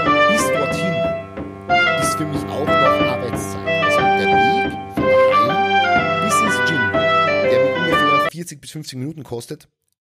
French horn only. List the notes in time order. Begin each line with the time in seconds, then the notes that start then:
0.04 D3
0.38 C3
0.54 E3
1.68 F3
1.85 E3
2.67 E3
2.83 D3
3.65 E3
3.82 D3
3.98 G3
4.97 C3
5.12 C3
5.30 D3
5.46 G3
5.80 F3
5.96 E3
6.30 D3
6.47 B2
6.94 E3
7.10 E3
7.25 D3
7.41 C3
7.74 B2
7.91 D3
8.24 E3